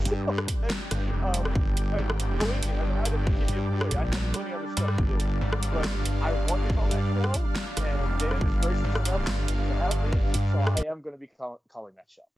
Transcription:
Already playing: analog synth pad G3 D4 D5 G5
0.05 wobble bass G2, closed hi-hat
0.38 cross-stick
0.48 kick, closed hi-hat
0.70 snare
0.91 detuned saw bass G1, cross-stick, closed hi-hat
1.13 detuned saw bass F1
1.34 closed hi-hat
1.45 cross-stick
1.55 wobble bass G1, kick
1.77 closed hi-hat
1.98 detuned saw bass G#1
2.10 cross-stick
2.20 closed hi-hat
2.41 detuned saw bass G1, snare
2.63 detuned saw bass G1, closed hi-hat
3.05 closed hi-hat
3.27 kick
3.48 wobble bass G2, closed hi-hat
3.81 cross-stick
3.91 wobble bass A#1, kick, closed hi-hat
4.13 snare
4.34 cross-stick, closed hi-hat
4.77 detuned saw bass G2, closed hi-hat
4.88 cross-stick
4.98 wobble bass G1, analog synth pad F5, kick
5.20 closed hi-hat
5.41 detuned saw bass G#1
5.53 cross-stick
5.63 closed hi-hat
5.84 detuned saw bass G1, snare
6.05 detuned saw bass G1, closed hi-hat
6.48 closed hi-hat
6.70 kick
6.91 wobble bass G2, closed hi-hat
7.24 cross-stick
7.34 kick, closed hi-hat
7.55 snare
7.77 detuned saw bass G1, cross-stick, closed hi-hat
7.98 detuned saw bass F1
8.20 closed hi-hat
8.31 cross-stick
8.41 wobble bass G1, kick
8.63 closed hi-hat
8.84 detuned saw bass G#1
8.95 cross-stick
9.05 closed hi-hat
9.27 detuned saw bass G1, snare
9.48 detuned saw bass G1, closed hi-hat
9.91 closed hi-hat
10.13 kick
10.34 wobble bass G2, closed hi-hat
10.67 cross-stick
10.77 wobble bass A#1, closed hi-hat

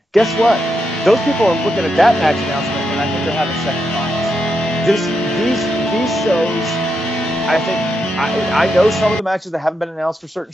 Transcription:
0.18 distorted electric guitar A2 E3 A3 B3 E4, overdriven electric guitar E3
0.37 overdriven electric guitar B3
0.57 overdriven electric guitar E3
0.78 overdriven electric guitar B3
0.97 overdriven electric guitar E4
1.17 overdriven electric guitar A4
1.36 overdriven electric guitar E4
1.57 overdriven electric guitar E3
1.74 distorted electric guitar F#2 C#3 F#3 A3 C#4 F#4, overdriven electric guitar F#3
1.95 overdriven electric guitar A3
2.14 overdriven electric guitar F#3
2.34 overdriven electric guitar A3
2.52 overdriven electric guitar C#4
2.72 overdriven electric guitar G#4
2.92 overdriven electric guitar C#4
3.12 overdriven electric guitar F#3
3.30 distorted electric guitar E2 B2 E3 G#3 B3 G#4, overdriven electric guitar E3
3.51 overdriven electric guitar B3
3.71 overdriven electric guitar E3
3.90 overdriven electric guitar B3
4.09 overdriven electric guitar E4
4.29 overdriven electric guitar G#4
4.49 overdriven electric guitar E4
4.67 overdriven electric guitar E3
4.88 overdriven electric guitar F3, distorted electric guitar F3 A3 D4
5.07 overdriven electric guitar A3
5.26 overdriven electric guitar F3
5.46 overdriven electric guitar A3
5.67 overdriven electric guitar E4
5.87 overdriven electric guitar A4
6.06 overdriven electric guitar E4
6.26 overdriven electric guitar F3
6.45 distorted electric guitar A2 E3 A3 B3 E4, overdriven electric guitar E3
6.64 overdriven electric guitar B3
6.84 overdriven electric guitar E3
7.05 overdriven electric guitar B3
7.24 overdriven electric guitar E4
7.43 overdriven electric guitar A4
7.63 overdriven electric guitar E4
7.83 overdriven electric guitar E3
8.02 distorted electric guitar F#2 C#3 F#3 A3 C#4 F#4, overdriven electric guitar F#3
8.22 overdriven electric guitar A3
8.42 overdriven electric guitar F#3
8.62 overdriven electric guitar A3
8.81 overdriven electric guitar C#4
9.01 overdriven electric guitar G#4

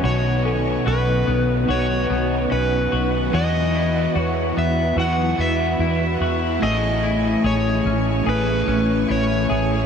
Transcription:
Already playing: clean electric guitar E3 B3 C#4
0.02 fretless electric bass B1, overdriven electric guitar B2 D#3, clean electric guitar B2 F#4, string machine B4 D#5 F#5 C#6, electric slide guitar C#5
0.06 overdriven electric guitar F#3 B3 C#4
0.10 overdriven electric guitar F#4
0.45 clean electric guitar C#4, celesta A4
0.86 fretless electric bass B1, clean electric guitar F#4, electric slide guitar B4
1.27 fretless electric bass B1, clean electric guitar B3
1.65 fretless electric bass B1, overdriven electric guitar B2 D#3, clean electric guitar F#4
1.70 overdriven electric guitar F#3 B3 C#4, electric slide guitar C#5
1.74 overdriven electric guitar F#4
2.10 fretless electric bass B1, clean electric guitar B3
2.51 fretless electric bass B1, clean electric guitar C#4, electric slide guitar B4
2.92 fretless electric bass B1, clean electric guitar F#4
3.31 fretless electric bass E2, overdriven electric guitar E3 F#3 B3 E4, clean electric guitar E3 F#4, string machine E4, electric slide guitar D#5
3.35 overdriven electric guitar F#4
3.73 clean electric guitar E4, overdriven electric guitar E4 F#4
3.78 overdriven electric guitar B3
4.16 fretless electric bass E2, clean electric guitar F#4
4.21 electric slide guitar C#5
4.57 fretless electric bass E2, clean electric guitar B3, electric slide guitar E5
4.97 fretless electric bass E2, overdriven electric guitar E3 F#3 B3 E4, clean electric guitar F#4, celesta B4, electric slide guitar F#5
5.01 overdriven electric guitar F#4
5.23 celesta E4
5.37 fretless electric bass E2, clean electric guitar B3, overdriven electric guitar E4 F#4, electric slide guitar E5
5.43 overdriven electric guitar B3
5.79 fretless electric bass E2, clean electric guitar E4
6.21 fretless electric bass E2, clean electric guitar F#4
6.60 fretless electric bass A1, overdriven electric guitar A3 C#4, clean electric guitar A3 G#4, string machine A3 G#5 C#6, electric slide guitar D#5
6.66 overdriven electric guitar E4 G#4
7.03 clean electric guitar E4
7.44 fretless electric bass A1, clean electric guitar G#4, electric slide guitar C#5
7.85 fretless electric bass A1, clean electric guitar C#4
8.24 fretless electric bass A1, overdriven electric guitar A3, clean electric guitar G#4
8.28 overdriven electric guitar C#4 E4, electric slide guitar B4
8.33 overdriven electric guitar G#4
8.67 fretless electric bass A1, clean electric guitar C#4
9.08 fretless electric bass A1, clean electric guitar E4, electric slide guitar C#5
9.49 fretless electric bass A1, clean electric guitar G#4, celesta E5

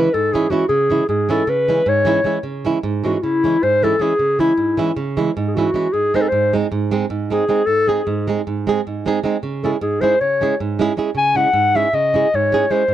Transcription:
Already playing: clarinet B4
0.14 nylon-string guitar G#2, clarinet A4
0.33 nylon-string guitar E3 G#3 C#4 E4, clarinet G#4
0.50 nylon-string guitar E3 G#3 C#4 E4, clarinet F#4
0.68 nylon-string guitar C#3, clarinet G#4
0.89 nylon-string guitar E3 G#3 C#4 E4
1.09 nylon-string guitar G#2, clarinet G#4
1.29 nylon-string guitar E3 G#3 C#4 E4, clarinet A4
1.47 nylon-string guitar C#3, clarinet B4
1.68 nylon-string guitar E3 G#3 C#4 E4
1.86 nylon-string guitar G#2, clarinet C#5
2.05 nylon-string guitar E3 G#3 C#4 E4
2.24 nylon-string guitar E3 G#3 C#4 E4
2.43 nylon-string guitar C#3
2.65 nylon-string guitar E3 G#3 C#4 E4
2.83 nylon-string guitar G#2
3.04 nylon-string guitar E3 G#3 C#4 E4, clarinet F#4
3.15 clarinet F#4
3.22 nylon-string guitar C#3, clarinet E4
3.44 nylon-string guitar E3 G#3 C#4 E4
3.63 nylon-string guitar G#2, clarinet C5
3.82 nylon-string guitar E3 G#3 C#4 E4, clarinet A4
4.00 nylon-string guitar E3 G#3 C#4 E4, clarinet G#4
4.19 nylon-string guitar C#3
4.39 nylon-string guitar E3 G#3 C#4 E4, clarinet E4
4.57 nylon-string guitar G#2
4.77 nylon-string guitar E3 G#3 C#4 E4
4.96 nylon-string guitar C#3
5.17 nylon-string guitar E3 G#3 C#4 E4
5.37 nylon-string guitar G#2
5.47 clarinet G#4
5.55 nylon-string guitar E3 G#3 C#4 E4, clarinet F#4
5.74 nylon-string guitar E3 G#3 C#4 E4
5.93 nylon-string guitar G#2, clarinet G#4
6.14 nylon-string guitar G#3 C4 D#4 G#4, clarinet C5
6.21 clarinet A4
6.28 nylon-string guitar G#2, clarinet C5
6.53 nylon-string guitar G#3 C4 D#4 G#4
6.72 nylon-string guitar G#2
6.91 nylon-string guitar G#3 C4 D#4 G#4
7.10 nylon-string guitar G#2
7.30 nylon-string guitar G#3 C4 D#4 G#4, clarinet G#4
7.49 nylon-string guitar G#3 C4 D#4 G#4
7.66 nylon-string guitar G#2, clarinet A4
7.87 nylon-string guitar G#3 C4 D#4 G#4, clarinet G#4
8.07 nylon-string guitar G#2
8.28 nylon-string guitar G#3 C4 D#4 G#4
8.47 nylon-string guitar G#2
8.67 nylon-string guitar G#3 C4 D#4 G#4
8.87 nylon-string guitar G#2
9.06 nylon-string guitar G#3 C4 D#4 G#4
9.24 nylon-string guitar G#3 C4 D#4 G#4
9.43 nylon-string guitar C#3
9.64 nylon-string guitar G#3 C#4 E4 G#4, clarinet A4
9.81 nylon-string guitar G#2, clarinet G#4
10.01 nylon-string guitar G#3 C#4 E4 G#4, clarinet C5
10.21 nylon-string guitar C#3, clarinet C#5
10.41 nylon-string guitar G#3 C#4 E4 G#4
10.60 nylon-string guitar G#2
10.79 nylon-string guitar G#3 C#4 E4 G#4
10.97 nylon-string guitar G#3 C#4 E4 G#4
11.15 nylon-string guitar C#3, clarinet G#5
11.35 nylon-string guitar G#3 C#4 E4 G#4, clarinet F#5
11.53 nylon-string guitar G#2
11.75 nylon-string guitar G#3 C#4 E4 G#4, clarinet E5
11.93 nylon-string guitar C#3, clarinet D#5
12.14 nylon-string guitar G#3 C#4 E4 G#4
12.34 nylon-string guitar G#2, clarinet C#5
12.52 nylon-string guitar G#3 C#4 E4 G#4
12.71 nylon-string guitar G#3 C#4 E4 G#4, clarinet C5
12.88 nylon-string guitar G#2

